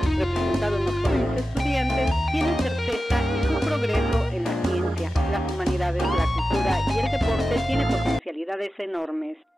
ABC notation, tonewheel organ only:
X:1
M:4/4
L:1/8
Q:"Swing" 1/4=117
K:Eb
V:1 name="Tonewheel organ"
z4 [F,=A,CEF] z3 | z4 z [G,B,_DEG] z [A,B,=DFA] | z2 [A,B,DFA] z4 [A,B,DFG] | z6 [=A,CEF=A] z |]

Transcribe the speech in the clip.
representado en los jóvenes estudiantes, tiene certeza y su progreso en la ciencia, las humanidades, la cultura y el deporte tiene potencialidades enormes.